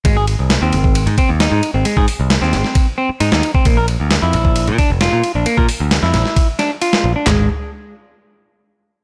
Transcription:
<<
  \new Staff \with { instrumentName = "Clean electric guitar" } { \time 4/4 \key aes \major \tempo 4 = 133 aes16 aes'16 r8. c'4 r16 c'16 r16 ees'8. c'16 | aes16 aes'16 r8. c'4 r16 c'16 r16 ees'8. c'16 | bes16 bes'16 r8. fes'4 r16 d'16 r16 f'8. d'16 | bes16 bes'16 r8. fes'4 r16 d'16 r16 f'8. d'16 |
aes8 r2. r8 | }
  \new Staff \with { instrumentName = "Picked electric bass" } { \clef bass \time 4/4 \key aes \major aes,,8. c,8 ees,16 aes,,8. aes,16 r16 ees,8 aes,16 r16 aes,,16 | r16 aes,16 r16 c,8 ees,16 aes,,16 r4 r16 aes,16 ees,16 r8 | bes,,8. d,8 f,16 bes,,8. bes,16 r16 f,,8 bes,16 r16 bes,,16 | r16 bes,16 r16 d,8 f,16 bes,,16 r4. r16 bes,,16 r16 |
aes,,8 r2. r8 | }
  \new DrumStaff \with { instrumentName = "Drums" } \drummode { \time 4/4 <bd cymr>8 cymr8 <cymr sn>8 cymr16 bd16 cymr16 cymr16 <bd cymr>8 <cymr sn>8 cymr8 | cymr16 bd16 hho8 <cymr sn>16 sn16 <cymr sn>16 sn16 <bd cymr>4 cymr16 sn16 cymr16 bd16 | <bd cymr>8 cymr8 <cymr sn>8 cymr16 bd16 cymr16 cymr16 <bd cymr>8 <cymr sn>8 cymr8 | cymr16 bd16 hho8 <cymr sn>16 sn16 <cymr sn>16 sn16 <bd cymr>8 <cymr sn>8 cymr16 sn8. |
<hc sn tomfh>4 r4 r4 r4 | }
>>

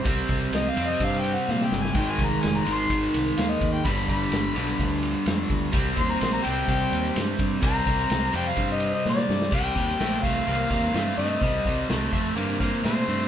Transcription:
<<
  \new Staff \with { instrumentName = "Harmonica" } { \time 4/4 \key c \minor \tempo 4 = 127 r4 \tuplet 3/2 { ees''8 f''8 ees''8 f''8 g''8 fis''8 f''8 g''8 aes''8 } | \tuplet 3/2 { g''8 aes''8 bes''8 aes''8 bes''8 c'''8~ } c'''16 r8. f''16 ees''8 g''16 | b''8 b''2 r4. | r8 c'''16 bes''16 c'''16 bes''16 g''8 g''4 r4 |
bes''4. g''16 f''8 ees''8 ees''16 d''4 | g''4. f''2 ees''8~ | ees''4. r4. c''4 | }
  \new Staff \with { instrumentName = "Overdriven electric guitar" } { \clef bass \time 4/4 \key c \minor <c g c'>4. <c g c'>2~ <c g c'>8 | <aes, ees aes>4. <aes, ees aes>2~ <aes, ees aes>8 | <g, d g>4. <g, d g>2~ <g, d g>8 | <c g c'>4. <c g c'>2~ <c g c'>8 |
<c g c'>4. <c g c'>2~ <c g c'>8 | <c g>8 <c g>8 <c a>8 <c a>8 <c bes>8 <c bes>8 <c a>8 <c a>8 | <c g>8 <c g>8 <c a>8 <c a>8 <c bes>8 <c bes>8 <c a>8 <c a>8 | }
  \new Staff \with { instrumentName = "Fingered electric bass" } { \clef bass \time 4/4 \key c \minor c,8 c,8 c,8 f,8 g,4 bes,8 g,,8 | aes,,8 c,8 f,,8 aes,,8 aes,,8 c,8 ees,8 ees,8 | g,,8 g,,8 g,,8 b,,8 d,4 f,8 d,8 | c,8 ees,8 bes,,8 c,8 c,8 ees,8 g,8 g,8 |
c,8 c,8 c,8 f,8 g,4 bes,8 g,8 | c,8 ees,8 bes,,8 c,8 c,8 ees,8 g,8 g,8 | c,8 c,8 c,8 f,8 g,4 bes,8 g,8 | }
  \new DrumStaff \with { instrumentName = "Drums" } \drummode { \time 4/4 <bd cymr>8 <bd cymr>8 <cymr sn>8 cymr8 <bd cymr>8 cymr8 sn16 sn16 sn16 sn16 | <bd cymr>8 <bd cymr>8 <cymr sn>8 cymr8 <bd cymr>8 cymr8 <cymr sn>8 <bd cymr sn>8 | <bd cymr>8 <bd cymr>8 <cymr sn>8 cymr8 <bd cymr>8 cymr8 <cymr sn>8 <bd cymr>8 | <bd cymr>8 <bd cymr>8 <cymr sn>8 cymr8 <bd cymr>8 cymr8 <cymr sn>8 <bd cymr>8 |
<bd cymr>8 <bd cymr>8 <cymr sn>8 cymr8 <bd cymr>8 cymr8 sn16 sn16 sn16 sn16 | <cymc bd>8 bd8 <hho sn>8 bd8 hho8 bd16 sn16 <hho sn>4 | <hho bd>8 bd8 <hho sn>8 bd8 hho8 bd8 <hho sn>4 | }
>>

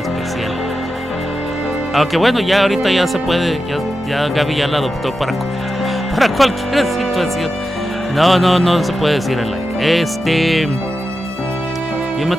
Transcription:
<<
  \new Staff \with { instrumentName = "Violin" } { \time 4/4 \key f \major \tempo 4 = 58 c''2 a'8 a'4. | c''8 bes'8 c''4 d''2 | e''8 c''8 c''8 d''8 e''2 | }
  \new Staff \with { instrumentName = "Cello" } { \time 4/4 \key f \major c'4 d'4 c'4. a8 | e4 g4 b4. a8 | g4 a4 g4 e'4 | }
  \new Staff \with { instrumentName = "Grand piano" } { \clef bass \time 4/4 \key f \major <f,, f,>8 <a c' c''>8 <f,, f,>8 <a c' c''>8 <f,, f,>8 <a c' c''>8 <f,, f,>8 <a c' c''>8 | <c, c>8 <g c' c''>8 <c, c>8 <g c' c''>8 <g,, g,>8 <g f' d''>8 <g,, g,>8 <g f' d''>8 | <c, c>8 <g e' c''>8 <c, c>8 <g e' c''>8 <c, c>8 <g e' c''>8 <c, c>8 <g e' c''>8 | }
>>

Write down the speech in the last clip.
especial. Aunque bueno, ya ahorita ya se puede, ya, ya Gaby ya la adoptó para, para cualquier situación. No, no, no se puede decir al aire. Este, yo me